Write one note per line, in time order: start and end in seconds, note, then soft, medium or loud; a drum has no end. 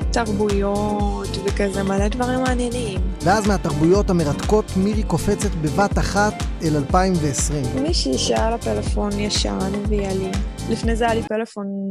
0.00 0.22 F2 medium
0.00 0.15 G3 medium
0.00 0.11 C4 medium
0.00 0.98 D4 medium
0.00 0.11 D4 medium
0.00 0.15 D4 medium
0.00 0.15 F4 medium
0.00 0.98 C5 medium
0.00 0.13 C5 medium
0.00 0.96 G5 medium
0.00 kick loud
0.00 shaker soft
0.14 0.50 D4 soft
0.14 0.50 F4 medium
0.14 0.50 C5 medium
0.14 shaker soft
0.25 0.37 F1 loud
0.25 0.36 G3 medium
0.25 0.36 C4 medium
0.25 0.36 D4 medium
0.25 0.36 A#4 loud
0.25 open hi-hat loud
0.25 shaker medium
0.40 muted fingered electric bass stroke soft
0.40 shaker soft
0.50 0.61 F2 loud
0.50 0.73 G3 medium
0.50 0.74 D4 loud
0.50 0.75 F4 loud
0.50 0.76 C5 loud
0.50 kick loud
0.50 clap loud
0.50 shaker soft
0.74 0.86 F1 loud
0.74 0.88 G3 medium
0.74 0.85 G3 medium
0.74 0.85 C4 medium
0.74 0.85 D4 medium
0.74 0.89 D4 medium
0.74 0.89 F4 medium
0.74 0.85 A#4 medium
0.74 0.87 C5 medium
0.74 open hi-hat loud
0.74 shaker medium
0.88 0.98 G3 medium
0.88 0.98 C4 medium
0.88 0.98 D4 medium
0.88 1.00 D4 soft
0.88 0.99 F4 medium
0.88 0.99 A#4 medium
0.88 0.99 C5 medium
0.88 shaker soft
0.99 1.11 G2 loud
0.99 1.22 A#3 loud
0.99 1.73 A#3 medium
0.99 1.23 C4 medium
0.99 1.73 F4 medium
0.99 1.25 F4 medium
0.99 1.25 A4 loud
0.99 2.94 C5 medium
0.99 1.73 A5 medium
0.99 kick loud
0.99 crash medium
0.99 tambourine medium
0.99 shaker soft
1.12 tambourine soft
1.24 1.35 G1 medium
1.24 1.71 F3 medium
1.24 1.37 A#3 medium
1.24 1.71 A#3 medium
1.24 1.38 C4 medium
1.24 1.71 C4 medium
1.24 1.38 F4 medium
1.24 1.71 A4 medium
1.24 1.36 A4 medium
1.24 open hi-hat loud
1.24 tambourine loud
1.24 shaker medium
1.37 1.48 C4 soft
1.37 1.49 F4 medium
1.37 1.48 A4 medium
1.37 muted fingered electric bass stroke soft
1.37 tambourine soft
1.37 high conga medium
1.37 shaker soft
1.48 1.60 G2 medium
1.48 1.72 A#3 medium
1.48 1.73 C4 medium
1.48 1.74 F4 loud
1.48 1.74 A4 loud
1.48 kick loud
1.48 clap loud
1.48 tambourine medium
1.48 shaker soft
1.63 tambourine soft
1.73 1.85 D2 loud
1.73 2.11 G3 medium
1.73 1.89 G3 loud
1.73 1.89 C4 medium
1.73 2.12 C4 medium
1.73 1.89 D4 medium
1.73 2.95 D4 medium
1.73 2.11 G4 medium
1.73 1.89 A4 loud
1.73 2.09 A4 medium
1.73 4.90 G5 medium
1.73 open hi-hat loud
1.73 tambourine loud
1.73 shaker medium
1.87 cross-stick medium
1.87 tambourine soft
1.87 shaker soft
1.98 2.19 D2 medium
1.98 kick loud
1.98 tambourine medium
1.98 shaker soft
2.11 2.46 C4 soft
2.11 2.47 G4 medium
2.11 2.47 A4 medium
2.11 cross-stick medium
2.11 tambourine soft
2.22 2.34 A1 loud
2.22 2.32 G3 medium
2.22 2.33 C4 medium
2.22 2.33 D4 medium
2.22 2.33 A4 medium
2.22 open hi-hat loud
2.22 tambourine medium
2.22 shaker medium
2.36 2.50 F5 loud
2.36 muted fingered electric bass stroke soft
2.36 tambourine soft
2.36 shaker soft
2.46 2.58 D2 medium
2.46 2.70 G3 loud
2.46 2.57 G3 medium
2.46 2.57 C4 medium
2.46 2.71 C4 medium
2.46 2.57 D4 medium
2.46 2.72 G4 loud
2.46 2.57 A4 loud
2.46 2.73 A4 loud
2.46 kick loud
2.46 clap loud
2.46 tambourine medium
2.46 shaker soft
2.61 tambourine soft
2.71 2.83 A1 loud
2.71 2.85 G3 medium
2.71 2.87 G3 medium
2.71 2.87 C4 medium
2.71 2.85 C4 medium
2.71 2.87 D4 medium
2.71 2.85 G4 medium
2.71 2.88 A4 medium
2.71 2.83 A4 medium
2.71 open hi-hat loud
2.71 tambourine medium
2.71 high conga medium
2.71 shaker medium
2.85 2.96 C4 medium
2.85 2.97 G4 medium
2.85 2.96 A4 medium
2.85 tambourine soft
2.85 low conga loud
2.85 shaker soft
2.96 3.07 F2 loud
2.96 3.94 D#3 medium
2.96 3.19 G3 medium
2.96 3.21 D4 medium
2.96 3.21 D#4 loud
2.96 3.94 A4 medium
2.96 3.22 A4 loud
2.96 3.94 D5 medium
2.96 kick loud
2.96 tambourine medium
2.96 shaker soft
3.09 tambourine soft
3.20 3.32 F1 medium
3.20 3.34 G3 medium
3.20 3.36 G3 medium
3.20 3.36 D4 medium
3.20 3.35 D4 medium
3.20 3.37 D#4 medium
3.20 3.34 D#4 medium
3.20 3.37 A4 loud
3.20 3.33 A4 medium
3.20 open hi-hat loud
3.20 tambourine medium
3.20 shaker medium
3.34 3.45 D4 medium
3.34 3.46 D#4 medium
3.34 3.45 A4 medium
3.34 3.83 A5 loud
3.34 muted fingered electric bass stroke soft
3.34 tambourine soft
3.34 shaker soft
3.45 3.56 F2 loud
3.45 3.68 G3 medium
3.45 3.70 D4 medium
3.45 3.71 D#4 loud
3.45 3.71 A4 medium
3.45 kick loud
3.45 clap loud
3.45 tambourine medium
3.45 shaker soft
3.59 tambourine soft
3.59 low conga medium
3.70 3.81 F1 loud
3.70 3.93 G3 medium
3.70 3.92 G3 loud
3.70 3.92 D4 medium
3.70 3.94 D4 medium
3.70 3.92 D#4 medium
3.70 3.95 D#4 medium
3.70 3.92 A4 loud
3.70 3.96 A4 medium
3.70 open hi-hat loud
3.70 tambourine loud
3.70 shaker medium
3.84 cross-stick medium
3.84 tambourine soft
3.84 shaker soft
3.94 4.15 F2 medium
3.94 4.08 G3 medium
3.94 4.05 G3 medium
3.94 4.05 C4 medium
3.94 4.92 D4 medium
3.94 4.08 D4 medium
3.94 4.05 D4 medium
3.94 4.08 F4 medium
3.94 4.05 A#4 medium
3.94 4.92 C5 medium
3.94 4.06 C5 medium
3.94 kick loud
3.94 tambourine medium
3.94 shaker soft
4.07 4.34 D4 medium
4.07 4.32 F4 medium
4.07 4.31 C5 medium
4.07 tambourine soft
4.19 4.30 F1 loud
4.19 4.29 G3 medium
4.19 4.29 C4 medium
4.19 4.30 D4 medium
4.19 4.30 A#4 medium
4.19 open hi-hat loud
4.19 tambourine medium
4.19 shaker medium
4.32 4.41 G3 medium
4.32 4.41 C4 medium
4.32 4.41 D4 medium
4.32 4.43 D4 soft
4.32 4.43 F4 medium
4.32 4.41 A#4 loud
4.32 4.43 C5 medium
4.32 muted fingered electric bass stroke soft
4.32 tambourine soft
4.32 high conga medium
4.32 shaker soft
4.43 4.55 F2 medium
4.43 4.66 G3 medium
4.43 4.68 F4 loud
4.43 kick loud
4.43 clap loud
4.43 tambourine soft
4.43 shaker soft
4.57 tambourine soft
4.67 4.79 F1 loud
4.67 4.81 G3 medium
4.67 4.82 D4 medium
4.67 4.81 F4 medium
4.67 4.80 C5 medium
4.67 open hi-hat loud
4.67 tambourine medium
4.67 shaker medium
4.81 4.92 D4 medium
4.81 4.92 F4 medium
4.81 4.92 C5 medium
4.81 tambourine soft
4.81 shaker soft
4.92 5.04 G2 loud
4.92 5.15 A#3 medium
4.92 5.66 A#3 medium
4.92 5.17 C4 loud
4.92 5.66 F4 medium
4.92 5.18 F4 medium
4.92 5.18 A4 loud
4.92 6.88 C5 medium
4.92 5.66 A5 medium
4.92 kick loud
4.92 tambourine medium
4.92 shaker soft
5.06 tambourine soft
5.16 5.29 G1 medium
5.16 5.64 F3 medium
5.16 5.31 A#3 medium
5.16 5.64 A#3 medium
5.16 5.64 C4 medium
5.16 5.31 C4 medium
5.16 5.31 F4 medium
5.16 5.64 A4 medium
5.16 5.29 A4 medium
5.16 open hi-hat loud
5.16 tambourine loud
5.16 shaker medium
5.30 5.41 C4 medium
5.30 5.42 F4 medium
5.30 5.42 A4 medium
5.30 muted fingered electric bass stroke soft
5.30 tambourine soft
5.30 high conga medium
5.30 shaker soft
5.41 5.53 G2 loud
5.41 5.65 A#3 medium
5.41 5.66 C4 medium
5.41 5.67 F4 loud
5.41 5.67 A4 loud
5.41 kick loud
5.41 clap loud
5.41 tambourine medium
5.41 shaker soft
5.55 tambourine soft
5.66 5.78 D2 loud
5.66 6.04 G3 medium
5.66 5.82 G3 loud
5.66 6.05 C4 medium
5.66 5.82 C4 medium
5.66 6.88 D4 medium
5.66 5.83 D4 medium
5.66 6.04 G4 medium
5.66 5.83 A4 loud
5.66 6.03 A4 medium
5.66 8.83 G5 medium
5.66 open hi-hat loud
5.66 tambourine medium
5.66 shaker medium
5.80 cross-stick medium
5.80 tambourine soft
5.80 shaker soft
5.91 6.12 D2 medium
5.91 kick loud
5.91 tambourine medium
5.91 shaker soft
6.04 6.30 C4 soft
6.04 6.29 G4 medium
6.04 6.27 A4 medium
6.04 cross-stick medium
6.04 tambourine soft
6.16 6.27 A1 loud
6.16 6.26 G3 medium
6.16 6.26 C4 medium
6.16 6.26 D4 medium
6.16 6.26 A4 medium
6.16 open hi-hat loud
6.16 tambourine medium
6.16 shaker medium
6.28 6.39 C4 soft
6.28 6.40 G4 medium
6.28 6.40 A4 medium
6.28 6.44 F5 medium
6.28 muted fingered electric bass stroke soft
6.28 tambourine soft
6.28 shaker soft
6.39 6.52 D2 medium
6.39 6.63 G3 loud
6.39 6.50 G3 medium
6.39 6.64 C4 loud
6.39 6.51 C4 medium
6.39 6.51 D4 medium
6.39 6.65 G4 loud
6.39 6.51 A4 loud
6.39 6.66 A4 loud
6.39 kick loud
6.39 clap loud
6.39 shaker soft
6.54 tambourine soft
6.64 6.76 A1 loud
6.64 6.78 G3 medium
6.64 6.81 G3 medium
6.64 6.81 C4 medium
6.64 6.79 C4 medium
6.64 6.81 D4 medium
6.64 6.78 G4 medium
6.64 6.81 A4 medium
6.64 6.76 A4 medium
6.64 open hi-hat loud
6.64 tambourine loud
6.64 high conga medium
6.64 shaker medium
6.77 6.89 C4 soft
6.77 6.90 G4 medium
6.77 6.89 A4 medium
6.77 tambourine soft
6.77 low conga medium
6.77 shaker soft
6.89 7.01 F2 loud
6.89 7.87 D#3 medium
6.89 7.12 G3 medium
6.89 7.13 D4 loud
6.89 7.14 D#4 medium
6.89 7.87 A4 medium
6.89 7.15 A4 medium
6.89 7.87 D5 medium
6.89 kick loud
6.89 tambourine medium
6.89 shaker soft
7.04 tambourine soft
7.13 7.25 F1 medium
7.13 7.27 G3 medium
7.13 7.30 G3 medium
7.13 7.30 D4 medium
7.13 7.28 D4 medium
7.13 7.30 D#4 medium
7.13 7.27 D#4 medium
7.13 7.30 A4 loud
7.13 7.25 A4 medium
7.13 7.30 D5 medium
7.13 open hi-hat loud
7.13 tambourine medium
7.13 shaker medium
7.27 7.37 D4 soft
7.27 7.38 D#4 medium
7.27 7.38 A4 medium
7.27 muted fingered electric bass stroke soft
7.27 tambourine soft
7.27 shaker soft
7.38 7.50 F2 loud
7.38 7.61 G3 medium
7.38 7.62 D4 loud
7.38 7.63 D#4 medium
7.38 7.64 A4 loud
7.38 kick loud
7.38 clap loud
7.38 tambourine soft
7.38 shaker soft
7.52 clap soft
7.52 tambourine soft
7.52 low conga medium
7.62 7.74 F1 loud
7.62 7.86 G3 medium
7.62 7.85 G3 loud
7.62 7.85 D4 medium
7.62 7.87 D4 medium
7.62 7.85 D#4 medium
7.62 7.88 D#4 medium
7.62 7.86 A4 loud
7.62 7.89 A4 medium
7.62 7.72 G5 medium
7.62 open hi-hat loud
7.62 tambourine medium
7.62 shaker medium
7.77 7.84 G5 medium
7.77 cross-stick medium
7.77 tambourine soft
7.77 shaker soft
7.87 7.99 F2 medium
7.87 8.01 G3 medium
7.87 8.85 D4 medium
7.87 8.02 D4 medium
7.87 8.01 F4 medium
7.87 10.80 C5 medium
7.87 7.99 C5 medium
7.87 kick loud
7.87 tambourine medium
7.87 shaker soft
8.01 8.27 D4 medium
8.01 8.25 F4 medium
8.01 8.24 C5 medium
8.01 tambourine soft
8.12 8.24 F1 loud
8.12 8.23 G3 medium
8.12 8.23 C4 medium
8.12 8.23 D4 medium
8.12 8.23 A#4 medium
8.12 open hi-hat loud
8.12 tambourine medium
8.12 shaker medium
8.25 8.34 G3 medium
8.25 8.34 C4 medium
8.25 8.34 D4 medium
8.25 8.36 D4 soft
8.25 8.37 F4 soft
8.25 8.35 A#4 loud
8.25 8.37 C5 medium
8.25 muted fingered electric bass stroke soft
8.25 tambourine soft
8.25 high conga medium
8.25 shaker soft
8.36 8.48 F2 medium
8.36 8.59 G3 medium
8.36 8.61 D4 medium
8.36 8.61 F4 loud
8.36 8.62 C5 loud
8.36 kick loud
8.36 clap loud
8.36 tambourine soft
8.36 shaker soft
8.51 tambourine soft
8.51 shaker soft
8.60 8.82 F1 medium
8.60 8.75 G3 medium
8.60 8.75 D4 medium
8.60 8.75 F4 medium
8.60 8.73 C5 medium
8.60 open hi-hat loud
8.60 tambourine loud
8.60 shaker medium
8.74 8.86 D4 soft
8.74 8.86 F4 medium
8.74 8.86 C5 medium
8.74 tambourine soft
8.74 shaker soft
8.86 8.97 G2 loud
8.86 9.09 A#3 medium
8.86 9.59 A#3 medium
8.86 9.10 C4 medium
8.86 9.59 F4 medium
8.86 9.11 F4 loud
8.86 9.12 A4 loud
8.86 9.60 A5 medium
8.86 kick loud
8.86 tambourine medium
8.86 shaker soft
9.00 tambourine soft
9.10 9.22 G1 medium
9.10 9.57 F3 medium
9.10 9.24 A#3 medium
9.10 9.58 A#3 medium
9.10 9.58 C4 medium
9.10 9.25 C4 medium
9.10 9.24 F4 medium
9.10 9.58 A4 medium
9.10 9.23 A4 medium
9.10 open hi-hat loud
9.10 tambourine medium
9.10 shaker medium
9.24 9.35 C4 medium
9.24 9.35 F4 medium
9.24 9.35 A4 medium
9.24 muted fingered electric bass stroke soft
9.24 tambourine soft
9.24 high conga medium
9.24 shaker soft
9.35 9.47 G2 loud
9.35 9.59 A#3 medium
9.35 9.59 C4 medium
9.35 9.61 F4 medium
9.35 9.61 A4 loud
9.35 kick loud
9.35 clap loud
9.35 tambourine soft
9.35 shaker soft
9.49 tambourine soft
9.59 9.71 D2 loud
9.59 9.98 G3 medium
9.59 9.76 G3 loud
9.59 9.98 C4 medium
9.59 9.76 C4 medium
9.59 10.82 D4 medium
9.59 9.76 D4 medium
9.59 9.98 G4 medium
9.59 9.76 A4 loud
9.59 9.96 A4 medium
9.59 11.28 G5 medium
9.59 open hi-hat loud
9.59 tambourine medium
9.59 shaker medium
9.74 cross-stick medium
9.74 tambourine soft
9.74 shaker soft
9.85 10.05 D2 medium
9.85 kick loud
9.85 tambourine medium
9.85 shaker soft
9.97 10.24 C4 medium
9.97 10.22 G4 medium
9.97 10.21 A4 medium
9.97 cross-stick medium
9.97 tambourine soft
10.09 10.20 A1 loud
10.09 10.19 G3 medium
10.09 10.19 C4 medium
10.09 10.20 D4 medium
10.09 10.20 A4 medium
10.09 open hi-hat loud
10.09 tambourine medium
10.09 shaker medium
10.22 10.32 C4 soft
10.22 10.33 G4 medium
10.22 10.33 A4 medium
10.22 10.37 F5 medium
10.22 muted fingered electric bass stroke soft
10.22 tambourine soft
10.22 shaker soft
10.33 10.45 D2 medium
10.33 10.56 G3 medium
10.33 10.44 G3 medium
10.33 10.58 C4 loud
10.33 10.44 C4 medium
10.33 10.44 D4 medium
10.33 10.58 G4 loud
10.33 10.44 A4 loud
10.33 10.59 A4 loud
10.33 kick loud
10.33 clap loud
10.33 tambourine medium
10.33 shaker soft
10.48 tambourine soft
10.57 10.70 A1 loud
10.57 10.72 G3 medium
10.57 10.74 G3 medium
10.57 10.74 C4 medium
10.57 10.72 C4 medium
10.57 10.74 D4 medium
10.57 10.72 G4 medium
10.57 10.74 A4 medium
10.57 10.70 A4 medium
10.57 open hi-hat loud
10.57 tambourine medium
10.57 high conga medium
10.57 shaker medium
10.71 10.83 C4 soft
10.71 10.84 G4 medium
10.71 10.83 A4 medium
10.71 tambourine soft
10.71 low conga medium
10.71 shaker soft
10.82 10.94 F2 loud
10.82 11.28 D#3 medium
10.82 11.06 G3 medium
10.82 11.07 D4 loud
10.82 11.08 D#4 loud
10.82 11.28 A4 medium
10.82 11.08 A4 loud
10.82 11.28 D5 medium
10.82 kick loud
10.82 tambourine soft
10.82 shaker soft
10.97 tambourine soft
11.07 11.19 F1 medium
11.07 11.21 G3 medium
11.07 11.23 G3 medium
11.07 11.23 D4 medium
11.07 11.21 D4 medium
11.07 11.23 D#4 medium
11.07 11.21 D#4 medium
11.07 11.23 A4 loud
11.07 11.19 A4 medium
11.07 open hi-hat loud
11.07 tambourine medium
11.07 shaker medium
11.20 11.28 D4 medium
11.20 11.28 D#4 medium
11.20 11.28 A4 medium
11.20 11.28 A5 loud
11.20 muted fingered electric bass stroke soft
11.20 tambourine soft
11.20 shaker soft